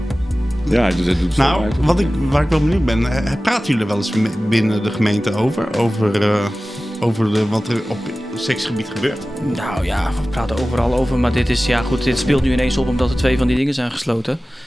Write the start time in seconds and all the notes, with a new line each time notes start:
Already playing: B3
0.10 A1 G3 D4 E4 A4, kick, closed hi-hat
0.30 A1, closed hi-hat
0.51 closed hi-hat
0.71 closed hi-hat
0.91 snare, closed hi-hat
1.11 A1, kick, closed hi-hat
1.31 closed hi-hat
1.72 A1, kick
2.32 A1, kick
2.53 snare
2.72 A1, kick
3.32 F#4 B4, closed hi-hat
3.53 closed hi-hat
3.73 closed hi-hat
3.93 closed hi-hat
4.13 snare, closed hi-hat
4.33 closed hi-hat
4.53 closed hi-hat
4.94 closed hi-hat
5.14 closed hi-hat
5.34 closed hi-hat
5.54 closed hi-hat
5.74 snare, closed hi-hat
5.94 closed hi-hat
6.14 closed hi-hat
6.55 B3 E4 A4, closed hi-hat
6.75 closed hi-hat
6.95 closed hi-hat
7.15 closed hi-hat
7.35 snare, closed hi-hat
7.55 closed hi-hat
7.76 closed hi-hat
8.16 closed hi-hat
8.36 closed hi-hat
8.56 closed hi-hat
8.76 closed hi-hat
8.96 snare, closed hi-hat
9.16 closed hi-hat
9.37 closed hi-hat
9.77 G1 G3 D4 F#4 B4, kick, closed hi-hat
9.97 G1, closed hi-hat
10.17 closed hi-hat
10.37 closed hi-hat
10.47 D2
10.57 snare, closed hi-hat
10.77 F#1, kick, closed hi-hat
10.98 closed hi-hat
11.18 D2
11.38 G1, kick, closed hi-hat
11.58 closed hi-hat
11.78 closed hi-hat
11.98 closed hi-hat
12.18 snare, closed hi-hat
12.38 G1, kick, closed hi-hat
12.59 closed hi-hat
12.99 A1 E4 A4, kick, closed hi-hat
13.19 A1, closed hi-hat
13.39 closed hi-hat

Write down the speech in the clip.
Ja, hij doet, hij doet mij Nou, wat ik, waar ik wel benieuwd ben, eh, praten jullie er wel eens binnen de gemeente over? Over, eh, over de, wat er op seksgebied gebeurt? Nou ja, we praten overal over. Maar dit is, ja goed, dit speelt nu ineens op omdat er twee van die dingen zijn gesloten.